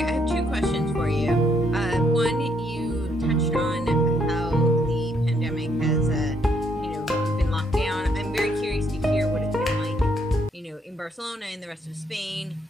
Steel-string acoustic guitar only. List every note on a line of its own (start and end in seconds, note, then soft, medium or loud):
0.00 0.16 G3 medium
0.00 0.17 A#3 medium
0.00 0.17 D#4 soft
0.00 0.15 G4 medium
0.16 0.30 A#3 soft
0.16 0.31 D#4 soft
0.16 0.31 G4 soft
0.30 0.48 G3 soft
0.30 0.49 A#3 medium
0.30 0.49 D#4 medium
0.30 0.47 G4 medium
0.48 0.62 A#3 soft
0.48 0.63 D#4 soft
0.48 0.63 G4 medium
0.62 0.95 C3 medium
0.62 0.94 G3 medium
0.62 0.95 A#3 medium
0.62 0.96 D#4 medium
0.62 0.96 G4 medium
0.95 1.13 G3 medium
0.95 1.14 A#3 medium
0.95 1.14 D#4 medium
0.95 1.12 G4 medium
1.13 1.28 A#3 soft
1.13 1.28 D#4 soft
1.13 1.28 G4 soft
1.28 1.60 A#2 medium
1.28 1.60 D#3 medium
1.28 1.59 F3 medium
1.28 1.60 A#3 medium
1.28 1.61 D#4 medium
1.28 1.61 A#4 medium
1.60 1.92 F3 medium
1.60 1.93 A#3 medium
1.60 1.93 D#4 medium
1.60 1.94 A#4 medium
1.92 2.25 A#2 medium
1.92 2.25 D#3 medium
1.92 2.24 F3 medium
1.92 2.25 A#3 medium
1.92 2.26 D#4 medium
1.92 2.26 A#4 medium
2.25 2.75 F3 soft
2.25 2.75 A#3 medium
2.25 2.75 D#4 soft
2.25 2.73 A#4 medium
2.75 2.87 F3 soft
2.75 2.89 A#3 soft
2.75 2.90 D#4 soft
2.75 2.89 A#4 soft
2.89 3.07 F3 medium
2.89 3.07 A#3 medium
2.89 3.07 D#4 medium
2.89 3.05 A#4 medium
3.06 3.21 F3 soft
3.06 3.21 A#3 soft
3.06 3.22 D#4 soft
3.06 3.21 A#4 medium
3.21 3.53 A#2 medium
3.21 3.54 D#3 medium
3.21 3.52 F3 medium
3.21 3.53 A#3 medium
3.21 3.54 D#4 medium
3.21 3.54 A#4 medium
3.53 3.71 F3 medium
3.53 3.72 A#3 medium
3.53 3.71 D#4 medium
3.53 3.70 A#4 medium
3.71 3.85 F3 soft
3.71 3.86 A#3 soft
3.71 3.86 D#4 soft
3.71 3.86 A#4 soft
3.85 4.18 A#2 medium
3.85 4.18 D#3 medium
3.85 4.16 F3 medium
3.85 4.18 A#3 medium
3.85 4.19 D#4 medium
3.85 4.19 A#4 medium
4.18 4.49 F3 medium
4.18 4.49 A#3 medium
4.18 4.50 D#4 medium
4.18 4.50 A#4 medium
4.49 4.82 A#2 medium
4.49 4.82 D#3 medium
4.49 4.80 F3 medium
4.49 4.82 A#3 medium
4.49 4.83 D#4 medium
4.49 4.83 A#4 medium
4.82 5.32 F3 soft
4.82 5.33 A#3 soft
4.82 5.32 D#4 soft
4.82 5.31 A#4 medium
5.32 5.45 F3 soft
5.32 5.46 A#3 soft
5.32 5.47 D#4 soft
5.32 5.47 A#4 soft
5.46 5.64 F3 medium
5.46 5.65 A#3 medium
5.46 5.64 D#4 medium
5.46 5.63 A#4 medium
5.64 5.79 F3 soft
5.64 5.79 A#3 soft
5.64 5.80 D#4 medium
5.64 5.79 A#4 soft
5.79 6.11 A#2 medium
5.79 6.12 D#3 medium
5.79 6.10 F3 medium
5.79 6.12 A#3 medium
5.79 6.12 D#4 medium
5.79 6.13 A#4 medium
6.11 6.29 G#3 medium
6.11 6.30 C4 medium
6.11 6.30 D#4 medium
6.11 6.28 G4 medium
6.29 6.43 C4 soft
6.29 6.44 D#4 soft
6.29 6.44 G4 soft
6.43 6.74 G#3 medium
6.43 6.75 C4 medium
6.43 6.76 D#4 medium
6.75 7.07 G#3 medium
6.75 7.08 C4 medium
6.75 7.09 D#4 medium
7.08 7.41 G#3 medium
7.08 7.41 C4 medium
7.08 7.41 D#4 medium
7.08 7.42 G4 medium
7.42 7.91 C4 soft
7.42 7.91 D#4 medium
7.42 7.89 G4 medium
7.91 8.05 C4 soft
7.91 8.06 D#4 soft
7.91 8.05 G4 soft
8.05 8.23 G#3 soft
8.05 8.23 C4 medium
8.05 8.24 D#4 medium
8.05 8.22 G4 medium
8.23 8.37 C4 soft
8.23 8.38 D#4 medium
8.23 8.37 G4 medium
8.37 8.68 G#3 medium
8.37 8.70 C4 medium
8.37 8.71 D#4 medium
8.70 8.87 G#3 medium
8.70 8.88 C4 medium
8.70 8.88 D#4 medium
8.70 8.86 G4 medium
8.88 9.01 C4 soft
8.88 9.02 D#4 soft
8.88 9.02 G4 soft
9.02 9.32 G#3 medium
9.02 9.33 C4 medium
9.02 9.35 D#4 medium
9.02 9.35 G4 medium
9.34 9.65 G#3 medium
9.34 9.66 C4 medium
9.34 9.67 D#4 medium
9.34 9.68 G4 medium
9.66 9.97 G#3 medium
9.66 9.99 C4 medium
9.66 10.00 D#4 medium
9.66 10.00 G4 medium
9.99 10.49 G#3 medium
9.99 10.49 C4 soft
9.99 10.49 D#4 medium
9.99 10.48 G4 medium